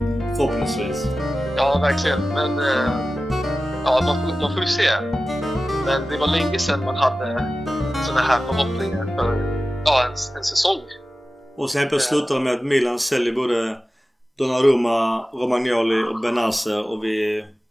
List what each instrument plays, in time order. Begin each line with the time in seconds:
Already playing: fingered electric bass G1, grand piano A#3 A#4
0.19 grand piano F3 F4 F5
0.48 grand piano A#3 A#4 D5, tenor saxophone D4
0.61 fingered electric bass D2, grand piano F#3 F#4 F#5, tenor saxophone A#3
0.77 tenor saxophone C4
0.89 grand piano A3 A4 C5
1.04 fingered electric bass C2
1.16 grand piano D#3 D#4 D#5, tenor saxophone D4
1.34 tenor saxophone C4
1.46 grand piano G3 G4 C5
1.74 fingered electric bass F2, grand piano F3 F4 F5
1.91 tenor saxophone D#4
2.02 grand piano C4 C5, tenor saxophone C4
2.17 fingered electric bass G2, tenor saxophone D4
2.30 grand piano F3 F4 F5
2.44 grand piano F3 F4 F5
2.60 tenor saxophone D#4
2.73 grand piano A#3 A#4 D5, tenor saxophone D4
2.87 fingered electric bass D2, grand piano F#3 F#4 F#5
3.16 grand piano A3 A4 C5
3.30 fingered electric bass C2, tenor saxophone F#4
3.43 grand piano D#3 D#4 D#5, tenor saxophone D4
3.58 tenor saxophone D#4
3.72 grand piano G3 G4 C5
4.00 fingered electric bass F2, grand piano F3 F4 F5, tenor saxophone F4
4.14 tenor saxophone D#4
4.28 grand piano C4 C5
4.43 fingered electric bass G2
4.57 grand piano F3 F4 F5
4.71 grand piano F3 F4 F5
4.99 grand piano A#3 A#4 D5
5.13 fingered electric bass D2, grand piano F#3 F#4 F#5
5.28 tenor saxophone D4
5.41 grand piano A3 A4 C5, tenor saxophone D#4
5.55 fingered electric bass C2, tenor saxophone F#4
5.69 grand piano D#3 D#4 D#5, tenor saxophone G4
5.84 tenor saxophone F4
5.97 grand piano G3 G4 C5, tenor saxophone A3
6.10 tenor saxophone C4
6.25 fingered electric bass F2, grand piano F3 F4 F5, tenor saxophone D#4
6.40 tenor saxophone D4
6.54 grand piano C4 C5
6.68 fingered electric bass G2
6.82 grand piano F3 F4 F5
6.95 grand piano F3 F4 F5
7.23 grand piano A#3 A#4 D5
7.37 fingered electric bass D2, grand piano F#3 F#4 F#5
7.66 grand piano A3 A4 C5, tenor saxophone D#4
7.80 fingered electric bass C2, tenor saxophone D4
7.94 grand piano D#3 D#4 D#5, tenor saxophone C#4
8.08 tenor saxophone D#4
8.22 grand piano G3 G4 C5
8.37 tenor saxophone C4
8.50 fingered electric bass F2, grand piano F3 F4 F5, tenor saxophone A3
8.66 tenor saxophone A#3
8.79 tenor saxophone G3, grand piano C4 C5
8.93 fingered electric bass G2
9.07 grand piano F3 F4 F5
9.21 fingered electric bass G1, grand piano G3 D4 F4 G4 A4 A#4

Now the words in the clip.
Förhoppningsvis. Ja, verkligen. Men eh, ja, man, får, man får ju se. Men det var länge sedan man hade såna här förhoppningar för ja, en, en säsong. Och sen plötsligt slutar det med att Milan säljer både Donnarumma, Romagnoli och Benazer och vi är